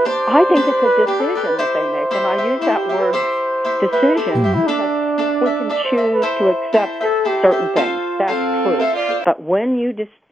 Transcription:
X:1
M:3/4
L:1/16
Q:"Swing" 1/4=117
K:C
V:1 name="Cavaquinho"
[DGd]4 [DGBd]4 [DGBd]2 [GBd]2 | [EGce]4 [EGce]2 [Gce]2 [EGce]2 [Gce]2 | [EGce]4 [EGce]2 [Gce]2 [EGce]2 [Gce]2 | [DAde]4 [DAde]2 [Ade]2 [DAde]2 [Ade]2 |
[EAce]4 [EAce]2 [Ace]2 [EAce]2 [Ace]2 | [FAcf]4 [FAcf]4 [FAcf]2 [Acf]2 |]
V:2 name="Trumpet"
c6 B2 G A2 B | c8 E G2 B | c6 B2 A G2 E | D8 d c2 B |
c4 z2 A2 G4 | F4 A4 e d2 z |]
V:3 name="Violin"
z12 | z12 | z12 | z12 |
z12 | z4 C4 A F2 E |]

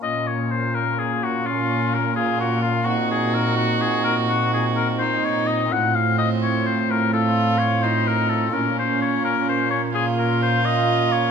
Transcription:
X:1
M:12/8
L:1/8
Q:3/8=85
K:Bbm
V:1 name="Oboe"
e d c B A G F2 B A G F | G A B G A B G A B c d e | g f e d c B =A2 d c B A | B c d B c d A B c e2 d |]
V:2 name="Violin"
z6 D3 F3 | G8- G E3 | C6 F3 E3 | D6 F6 |]
V:3 name="Pipe organ"
[B,DF]12 | [CE]12 | [CF]12 | [B,DF]12 |]
V:4 name="Pipe organ" clef=bass
B,,12- | B,,12 | =A,,12 | B,,12 |]
V:5 name="Cello" clef=bass
B,,12- | B,,12 | =A,,12 | B,,12 |]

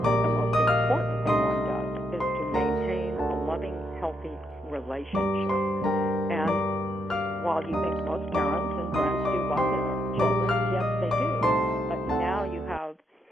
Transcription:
X:1
M:4/4
L:1/16
Q:1/4=95
K:Gm
V:1 name="Grand piano"
[dbd']3 [ee'] [ff']4 [ec'e']6 [cc']2 | [B^fb]4 [Afa]8 z4 | [dbd']2 [cc']2 [Bgb]4 [dbd']4 [fd'f']4 | [ebe']4 [dbd']4 [ec'e']2 [dd']2 [cgc']4 |
[dbd']2 [ff']2 [ee']2 [dd']2 [cac']4 [A^fa]4 |]
V:2 name="Grand piano"
[B,,,G,B,G]8 [C,,A,EG]8 | [D,,A,D^F]4 [D,,A,DF]12 | [G,,G,DG]4 [G,,G,DG]4 [G,,G,DG]8 | [E,,G,DG]4 [E,,G,DG]4 [C,,G,EG]4 [C,,G,EG]4 |
[B,,,G,DG]8 [C,,A,EG]4 [D,,CD^F]4 |]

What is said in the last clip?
the most important thing one does is to maintain a loving, healthy relationship. And while you think most parents and friends do love their children, yes, they do. But now you have